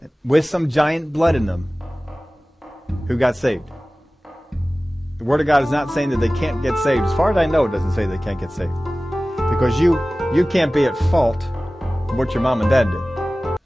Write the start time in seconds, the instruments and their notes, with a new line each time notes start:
1.26 upright bass F1, tombak dum
1.54 tombak ka
1.81 tombak tek
2.08 tombak tek
2.35 tombak ka
2.62 tombak tek
2.89 upright bass F1, tombak dum
3.16 tombak ka
3.44 tombak tek
3.71 tombak tek
3.98 tombak ka
4.25 tombak tek
4.52 upright bass F1
5.33 upright bass F1
5.60 santur D4
5.88 santur E4
6.14 upright bass F1, santur F4
6.23 santur F4
6.30 santur F4
6.38 santur F4
6.45 santur F4
6.52 santur F4
6.69 santur A4
6.95 upright bass F1, santur G4
7.50 santur F4
7.76 upright bass F1
8.57 upright bass F1
8.85 santur F4
9.12 santur G4
9.38 upright bass F1, santur A4
9.92 santur C5
10.11 santur C5
10.19 upright bass F1, santur A#4
10.73 santur A4
11.00 upright bass F1, tombak dum
11.54 tombak tek
11.81 upright bass F1, tombak tek
12.08 santur C5, tombak ka
12.22 tombak ka
12.28 santur C5
12.35 santur D5, tombak tek
12.62 upright bass F1, santur C5, tombak dum
13.16 santur G4, tombak tek
13.43 upright bass F1, santur A4, tombak tek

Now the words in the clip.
with some giant blood in them who got saved. The Word of God is not saying that they can't get saved. As far as I know, it doesn't say they can't get saved. Because you, you can't be at fault for what your mom and dad did.